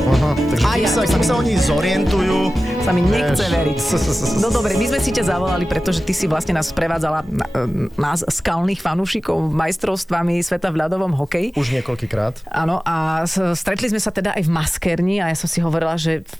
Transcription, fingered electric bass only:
0.24 E1
0.36 E2
0.61 E2
0.85 A1
1.21 A1
1.33 D2
1.45 C#2
1.58 D2
1.95 D3
2.18 D2
2.31 D3
2.56 A2
2.79 B2
3.28 G#1
3.53 A1
3.89 A2
4.13 A1
4.26 A2
4.50 C#2
4.74 C#2
5.11 A1
5.23 F#1
5.35 G#1
5.47 A1
5.84 A2
6.08 A1
6.20 A2
6.45 C#2
6.69 E2
7.17 E1
7.78 E3
8.03 E2
8.14 E3
8.40 B2
8.64 E2
9.00 E2
9.12 D2
9.24 C#2
9.37 D2
9.73 D3
9.97 D2
10.10 D3
10.35 A1
10.59 B1
11.08 G#1

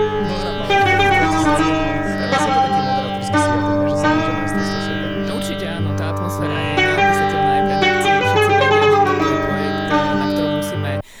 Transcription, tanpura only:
Already playing: G2 D3 G3
0.19 G3
0.81 G2
1.42 D3
2.05 G3
2.68 G3
3.29 G2
3.92 D3
4.53 G3
5.16 G3
5.78 G2
6.39 D3
7.00 G3
7.61 G3
8.23 G2
8.87 D3
9.49 G3
10.12 G3
10.74 G2

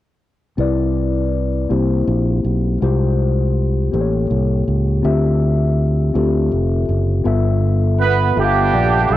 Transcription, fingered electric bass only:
0.58 C2
1.70 C2
2.07 A#1
2.45 B1
2.82 C2
3.93 A1
4.31 C2
4.68 C#2
5.04 D2
6.15 D2
6.52 F1
6.89 F#1
7.25 G1
8.37 G1
8.73 A#1
9.10 B1

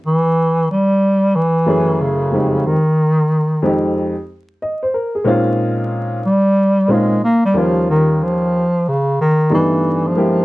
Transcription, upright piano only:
1.66 F#2 A3 C#4 E4 G#4
2.31 F2 G#3 C4 D#4 G4
3.62 F2 G#3 C4 D#4 G4
4.62 D#5
4.83 C5
4.94 A#4
5.15 G#4
5.25 A#2 G#3 C4 C#4 D#4 F4
6.88 A#2 G#3 C4 C#4 D#4 F4
7.54 D#2 G3 A#3 C#4 F4
9.50 G2 A3 B3 D4 D#4 E4
10.16 G#3 A#3 E4 G4

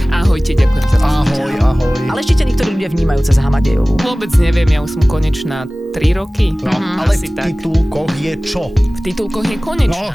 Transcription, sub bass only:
Already playing: F1
0.25 D#1
0.59 F1
1.61 D#1
2.29 F1
2.97 F1
3.31 G1
4.34 A#1
5.02 G1

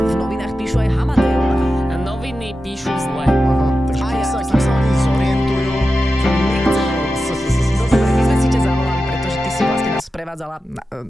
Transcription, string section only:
4.54 G4 D5 E5 C6
7.92 G4 C5 F5 A5

